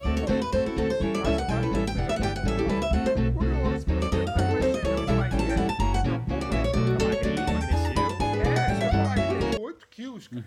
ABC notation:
X:1
M:4/4
L:1/8
Q:"Swing" 1/4=250
K:Amix
V:1 name="Steel-string acoustic guitar"
d c =c B c E A c | c d e f g B e g | (3f e f g f e G B e | f =c z6 |
z d ^d =f ^f A ^B d | c d e f (3g a g f a | ^a f z3 d e c | d F A c d f a g |
^g a b a g B d f | g e f ^d e G ^A c |]
V:2 name="Steel-string acoustic guitar"
[D,A,=CFA] z [D,A,CFA] z [D,A,CFA] [CFA] [D,A,CFA] z | [E,G,CEA] z [E,G,CEA] z [E,G,CEA] [CEA] [E,G,CEA] z | [E,B,DG] z [E,B,DG] z [E,G,CEA] [CEA] [E,G,CEA] z | [D,A,=CFA] z [D,A,CFA] z [D,A,CFA] [CFA] [D,A,CFA] z |
[^D,F,^B,^DA] z [D,F,B,DA] z [D,F,B,DA] [B,DA] [D,F,B,DA] z | [E,G,CEA] z [E,G,CEA] z [E,G,CEA] [CEA] [E,G,CEA] z | [C,E,^A,CF] z [C,E,A,CF] z [C,E,A,CF] [A,CF] [C,E,A,CF] z | [B,,F,A,DF] z [B,,F,A,DF] z [B,,F,A,DF] [A,DF] [B,,F,A,DF] z |
[E,B,D^G] z [E,B,DG] z [E,B,DG] [B,DG] [E,B,DG] z | [E,G,CEA] z [E,G,CEA] z [C,E,^A,CF] [A,CF] [C,E,A,CF] z |]
V:3 name="Upright bass" clef=bass
D,,2 E,,2 F,, z D,,2 | E,,2 C,,2 B,,,2 A,,,2 | E,,, z G,,,2 A,,,2 C,,2 | D,, z B,,,2 =C,,2 D,,2 |
^D,,2 =F,,2 ^F,,2 D,,2 | C,,2 B,,,2 A,,,2 G,,, z | F,,,2 ^A,,,2 C,,2 A,,,2 | B,,,2 C,, z D,,2 ^D,,2 |
E,,2 F,,2 ^G,,2 B,,2 | A,,2 G,,2 F,,2 C,,2 |]